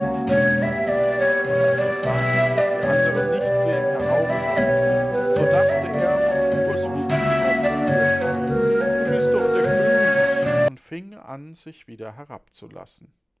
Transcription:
0.02 F#3 A#3 C#4 F#4
0.27 E1 C#5
0.60 G3 B3 E4 G4 E5
0.87 B1 D5
1.17 G3 B3 E4 G4 C#5
1.44 E1 C#5
1.76 G3 B3 E4 G4 D5
2.03 B1 E5
2.33 G3 B3 E4 G4
2.57 G3 B3 E4 G4 D5
2.83 E1 C#5
3.14 G3 B3 E4 G4 B4
3.41 B1 D5
3.72 G3 B3 E4 G4 C#5
3.99 E1 D5
4.29 G3 B3 E4 G4 E5
4.57 B1 C#5
4.86 G3 B3 E4 G4
5.11 G3 B3 E4 G4 B4
5.36 F#1 D5
5.42 C#5
5.69 F#3 A#3 C#4 F#4 E5
5.93 C#2 D5
6.26 F#3 A#3 C#4 F#4 D5
6.31 C#5
6.51 F#1 C#5
6.83 F#3 A#3 C#4 F#4
7.09 C#2 E5
7.39 F#3 A#3 C#4 F#4
7.64 F#3 A#3 C#4 F#4 D5
7.88 F#1 C#5
8.21 F#3 A#3 C#4 F#4 B4
8.47 C#2 A#4
8.79 F#3 A#3 C#4 F#4 C#5
9.05 F#1 B4
9.37 F#3 A#3 C#4 F#4 A#4
9.64 C#2 C#5
9.93 F#3 A#3 C#4 F#4
10.15 F#3 A#3 C#4 F#4
10.42 E1 D5

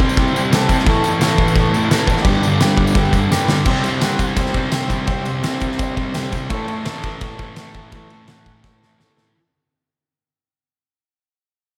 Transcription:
Already playing: C3 G3 C4
0.01 tambourine
0.09 tambourine
0.17 E4 G4 C5, kick, crash
0.28 tambourine
0.34 C4, tambourine
0.38 G3
0.45 tambourine
0.52 C3 G3 E4 G4 A4, snare, tambourine, crash
0.56 C4
0.61 tambourine
0.69 G3 C4, kick, tambourine
0.79 snare
0.85 A2 E3 E4 A4, kick, crash
0.89 A3 C#5
0.95 tambourine
1.02 A3, tambourine
1.07 E3
1.12 tambourine
1.20 A2 E3 E4 A4 C#5, snare, tambourine, crash
1.24 A3
1.38 kick, tambourine
1.48 tambourine
1.56 E4 A4, kick, tambourine, crash
1.61 C#5
1.65 tambourine
1.73 A3, tambourine
1.77 E3
1.82 tambourine
1.89 A2 E3 E4 A4 B4, snare, tambourine, crash
1.93 A3
2.07 A3, kick, tambourine
2.12 E3
2.17 snare
2.22 G2 G4 B4 D5, kick, tambourine, crash
2.27 D3 G3
2.35 tambourine
2.43 G3, tambourine
2.47 D3
2.52 tambourine
2.60 G2 D3 G4 B4 D5, snare, tambourine, crash
2.65 G3
2.77 kick
2.87 tambourine
2.95 G4 B4 E5, kick, crash
3.05 tambourine
3.13 G3, kick, tambourine
3.17 D3
3.31 G2 D3 G4 B4 D5, snare, tambourine
3.35 G3
3.42 tambourine
3.48 G3, snare, tambourine
3.52 D3
3.59 tambourine
3.65 C3 G4 C5 E5, kick, crash
3.70 G3 C4
3.84 C4, ride, tambourine
3.89 G3
4.01 C3 G3 G4 C5 F#5, snare, ride, tambourine
4.06 C4
4.19 kick, ride, tambourine
4.36 G4 C5 E5, kick, ride, tambourine
4.46 snare
4.54 C4, kick, ride
4.58 G3
4.71 C3 G3 G4 C5 E5, snare, ride, tambourine
4.76 C4
4.89 G3 C4, kick, ride, tambourine
5.06 C3 G3 G4 C5 E5, kick, ride
5.11 C4
5.25 C4, ride, tambourine
5.30 G3
5.41 C3 G4 C5 E5, snare, ride, tambourine
5.46 G3 C4
5.60 kick, ride, tambourine
5.72 snare
5.78 G4 C5 E5, kick, ride, tambourine
5.96 C4, kick, ride
6.01 G3
6.14 C3 G3 C4 G4 C5 E5, snare, ride, tambourine
6.32 C4, kick, ride, tambourine
6.37 G3
6.50 A2 E3 A4 C#5 E5, kick, ride
6.54 A3
6.68 A3, ride
6.73 E3
6.85 A2 E3 A4 C#5 E5, snare, ride
6.89 A3
7.03 kick, ride
7.21 A4 C#5 E5, kick, ride
7.38 A3, kick, ride
7.42 E3
7.55 A2 E3 A4 C#5 E5, snare, ride
7.59 A3
7.74 A3, kick, ride
7.78 E3
7.91 A2 E3, kick, ride
7.95 A3 A4 C#5 E5
8.10 A3, ride
8.14 E3
8.27 A2 E3 A4 C#5 F#5, snare, ride
8.32 A3
8.46 kick, ride
8.64 A4 C#5 E5, kick, snare
8.81 A3, snare
8.86 E3
8.99 A2 E3 A4 C#5 E5, snare
9.04 A3
9.17 A3, snare
9.21 E3

